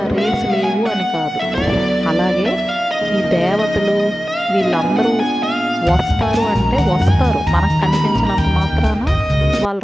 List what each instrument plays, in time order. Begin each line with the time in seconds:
Already playing: analog synth pad B2 G#3 A#3 F#4
0.05 reed electric piano G#3 C#4 F#4 B4
0.16 reed electric piano G#3 C#4 F#4 A#4, lead electric guitar F#5
0.64 lead electric guitar G#5
0.86 lead electric guitar F#5
1.08 analog synth pad C3 F#3 D4 E4
1.39 reed electric piano D2 F#3 B3 E4 A4, lead electric guitar E5
1.55 lead electric guitar D5
1.65 reed electric piano D2 F#3 B3 E4 A4
1.77 reed electric piano D2 F#3 B3 E4 A4
2.46 lead electric guitar E5
2.67 analog synth pad C#3 F3 A#3 D#4, lead electric guitar F5
2.91 lead electric guitar D#5
3.01 reed electric piano C#2 F3 A#3 D#4 G#4
3.24 reed electric piano C#2 F3 A#3 D#4 A#4
3.36 reed electric piano C#2 F3 A#3 D#4 G#4
3.59 lead electric guitar D#5
4.26 analog synth pad A#2 G#3 D4, lead electric guitar F5
4.61 reed electric piano A#2 B3 D4 F4 G#4
4.74 lead electric guitar G#5
4.84 reed electric piano A#2 B3 D4 F4 B4
4.95 reed electric piano A#2 B3 D4 F4 G#4, lead electric guitar F#5
5.20 lead electric guitar G#5
5.43 lead electric guitar F5
5.86 fretless electric bass D#2, analog synth pad C#3 F#3 D#4, lead electric guitar F#5, kick, closed hi-hat
6.10 fretless electric bass G#2, kick, closed hi-hat
6.20 reed electric piano G#3 C#4 F#4 A#4, lead electric guitar G#5
6.33 lead electric guitar A#5, snare, closed hi-hat
6.43 reed electric piano G#3 C#4 F#4 A#4
6.55 fretless electric bass A#1, reed electric piano G#3 C#4 F#4 A#4, snare, closed hi-hat
6.78 fretless electric bass D#3, lead electric guitar F#5, kick, snare, closed hi-hat
7.01 fretless electric bass F#2, lead electric guitar G#5, snare, closed hi-hat
7.12 fretless electric bass D#2
7.24 snare, closed hi-hat
7.47 fretless electric bass D#2, analog synth pad C#3 G3 A#3, lead electric guitar A#5, kick, closed hi-hat
7.70 fretless electric bass D#3, closed hi-hat
7.81 reed electric piano A#3 C#4 D#4 G4, lead electric guitar B5
7.92 snare, closed hi-hat
8.04 reed electric piano A#3 C#4 D#4 G4
8.15 fretless electric bass A#1, reed electric piano A#3 C#4 D#4 A#4, closed hi-hat
8.26 lead electric guitar A#5, muted fretless electric bass stroke
8.38 fretless electric bass D#2, lead electric guitar G5, kick, snare, closed hi-hat
8.61 closed hi-hat
8.73 fretless electric bass D#2
8.84 kick, snare, closed hi-hat
8.96 muted fretless electric bass stroke
9.07 fretless electric bass G#1, analog synth pad B2 G#3 F#4, lead electric guitar D#5, kick, closed hi-hat
9.30 fretless electric bass C#2, kick, closed hi-hat
9.41 reed electric piano G#3 C#4 F#4 A#4
9.53 snare, closed hi-hat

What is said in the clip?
రేస్ లేవు అని కాదు. అలాగే ఈ దేవతలు వీళ్ళందరూ వస్తారు అంటే వస్తారు. మనకు కనిపించినంత మాత్రాన వాళ్ళు